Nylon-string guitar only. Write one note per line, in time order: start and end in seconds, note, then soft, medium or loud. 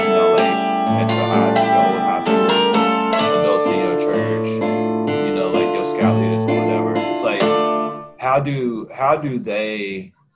0.00 0.83 E2 medium
0.00 0.21 G3 medium
0.00 0.21 A3 soft
0.00 0.21 C#4 medium
0.37 1.13 G3 soft
0.37 1.13 A3 soft
0.37 1.14 C#4 medium
0.86 1.77 A2 medium
1.32 2.07 G3 medium
1.32 2.08 A3 soft
1.32 2.08 C#4 medium
1.79 2.70 E2 medium
2.27 2.71 G3 soft
2.27 2.72 A3 soft
2.27 2.72 C#4 medium
2.72 3.10 G3 medium
2.72 3.11 A3 medium
2.72 3.11 C#4 medium
3.20 4.11 D3 medium
3.65 4.41 D4 medium
3.65 4.41 E4 soft
3.65 4.41 F4 medium
4.13 5.04 A2 medium
4.61 5.35 D4 soft
4.61 5.35 E4 soft
4.61 5.36 F4 medium
5.07 5.98 D3 medium
5.53 6.28 D4 soft
5.53 6.29 E4 soft
5.53 6.29 F4 medium
6.01 6.91 A2 medium
6.48 6.94 D4 medium
6.48 6.94 E4 soft
6.48 6.94 F4 medium
6.95 7.32 D4 soft
6.95 7.32 E4 soft
6.95 7.32 F4 medium
7.41 7.84 D3 medium
7.41 7.85 A3 medium
7.41 7.85 D4 medium
7.41 7.85 F4 soft
7.41 7.85 A4 medium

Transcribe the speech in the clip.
you know, like at your high, your old high school, adults in your church, you know, like your scout leaders or whatever. It's like how do how do they